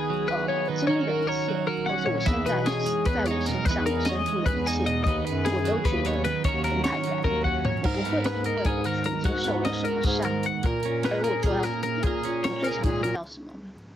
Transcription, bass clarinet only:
2.27 E2
2.47 B2
3.06 E2
3.66 E2
4.46 E2
5.07 D#2
5.27 F#2
5.86 D#2
6.45 D#2
7.25 D#2
7.84 G#2
8.05 G#2
8.65 G#2
9.26 G#2
9.45 G#2
10.05 G#2
10.64 A#2
10.85 A#2
11.44 A#2
12.04 A#2
12.25 A#2
12.85 A#2

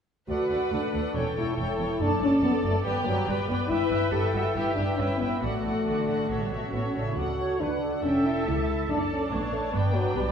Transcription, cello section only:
0.28 D2
0.50 D2
0.72 D2
0.94 D2
1.15 E2
1.37 E2
1.57 E2
1.79 E2
1.99 F#2
2.21 F#2
2.41 F#2
2.63 F#2
2.84 G2
3.05 G2
3.26 G2
3.48 G2
3.70 G2
3.91 G2
4.12 G2
4.34 G2
4.55 G2
4.78 G2
4.99 G2
5.20 G2
5.42 A2
5.64 A2
5.86 D3
6.29 B2
6.73 A2
6.95 C#3
7.16 D2
7.60 D3
8.04 E2
8.46 C#2
8.89 F#2
9.31 A2
9.73 G2
10.16 B2

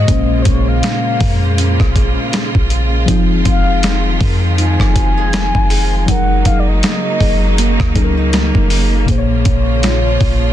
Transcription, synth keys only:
Already playing: G#3
0.06 A#2 G#3 C#4
0.11 C5
3.06 F3 C4 D#4
3.11 G#4
6.06 F#3 D#4 G#4
6.12 A#4
7.95 F#3 D#4 G#4 A4
8.04 A#4
9.06 A#2 A#3 G#4
9.11 C5
9.18 C#5

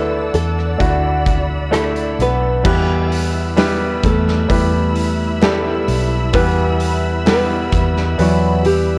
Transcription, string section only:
Already playing: D5 F#5 A5 E6
0.80 B5
2.64 E4 E5 B5 E6

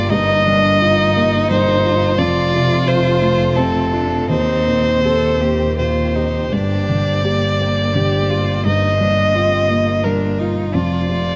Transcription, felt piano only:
Already playing: D3 A#3 G4
0.11 G2
0.47 G3
0.81 F4
1.16 A#3
1.51 G3
1.85 F4
2.18 F2
2.53 C3
2.87 F4
3.22 A3
3.57 C3
3.93 F4
4.29 D#2
4.67 A#2
5.04 G4
5.41 A#3
5.78 A#2
6.16 G4
6.52 G2
6.89 D3
7.25 G4
7.60 A#3
7.95 D3
8.30 G4
8.65 G2
9.01 G3
9.35 F4
9.70 A#3
10.05 G3
10.40 F4
10.74 F2
11.09 C3

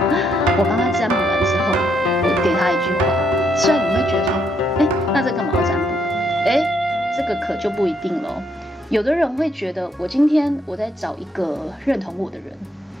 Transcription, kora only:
Already playing: C3 G4 A4 A#4 C5
0.01 G3 E4
0.09 F4
0.16 G4
0.24 F4
0.33 E4
0.40 D4
0.47 F3
0.64 G4
0.79 C5
1.11 C4 C5
1.42 C5
1.59 C4
2.05 F3
2.22 A#4
2.54 C4
2.86 C5
3.01 C3
3.18 D4
3.33 G4
3.64 G3 G4
3.96 G4
4.13 G3
4.59 C3
4.76 F4
5.08 G3
5.40 G4
5.54 F3 F4
5.62 F5

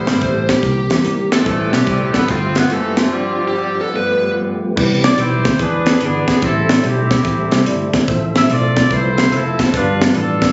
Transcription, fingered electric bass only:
0.08 G1
0.22 A1
0.63 C2
0.90 E2
1.05 G#1
1.46 A1
1.73 B1
1.87 C2
2.14 A1
2.28 G1
2.69 F#1
4.77 C2
5.18 B1
5.45 D2
5.59 E2
6.01 G1
6.28 G#1
6.42 A1
6.84 B1
7.25 A1
7.52 C2
7.66 G1
7.93 G#1
8.08 A1
8.49 B1
8.91 C2
9.31 F1
9.59 F#1
9.74 G1
10.14 A1

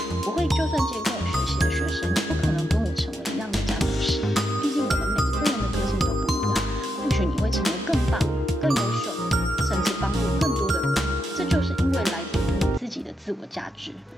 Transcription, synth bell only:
Already playing: C6
0.52 A#5
0.79 C#6
1.34 D#6
1.61 G#6
4.36 D#6
4.90 F6
5.18 D#6
6.01 D#6
6.28 C6
8.70 D6
8.78 D#6
9.33 F6
9.61 D#6
10.42 C#6
10.70 F6

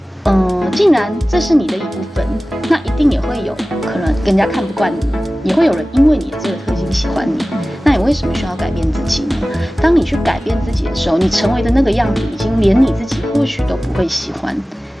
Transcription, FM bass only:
7.87 E1
8.11 E1
8.23 E1
8.35 E1
8.59 E1
8.71 E1
8.83 E1
9.07 E1
9.30 E1
9.54 E2
9.78 E1
10.02 E1
10.14 E1
10.26 E1
10.50 E1
10.62 E1
10.74 E1
10.97 E1
11.21 E1
11.45 A1
11.92 A1
12.04 A1
12.16 A1
12.40 A1
12.52 A1
12.64 A1
12.87 A1
13.11 A1
13.35 A2
13.59 B1
13.83 B1
13.95 B1

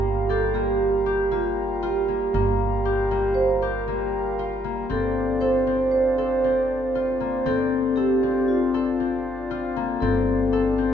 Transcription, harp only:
Already playing: A#3 F4 G4
0.30 G4
0.55 A#3
1.06 G4
1.31 A#3
1.83 F4
2.08 A#3
2.34 A#3
2.85 G4
3.11 A#3
3.62 G4
3.88 A#3
4.39 F4
4.64 A#3
4.90 C4
5.41 A4
5.67 C4
6.18 A4
6.44 C4
6.95 F4
7.20 A#3
7.46 C4
7.97 A4
8.23 C4
8.74 A4
9.00 C4
9.51 F4
9.76 A#3
10.02 C4
10.53 A4
10.78 C4

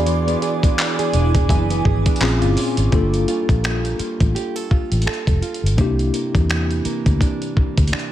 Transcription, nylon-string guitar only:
Already playing: G#4
0.06 E3
0.27 B3
0.42 G#4
0.63 D4
0.78 B3
0.99 G#4
1.14 D4
1.35 G#4
1.49 E3
1.70 B3
1.85 G#4
2.06 D4
2.21 A#2
2.41 F4
2.57 C#4
2.77 F4
2.92 G3
3.28 F4
3.64 A#3
3.99 F4
4.35 G4
4.56 A4
4.71 F4
5.06 A4
5.42 F4
5.78 C3
6.14 A#3
6.49 E3
6.85 A#3
7.21 D4
7.57 A#3
7.92 D4

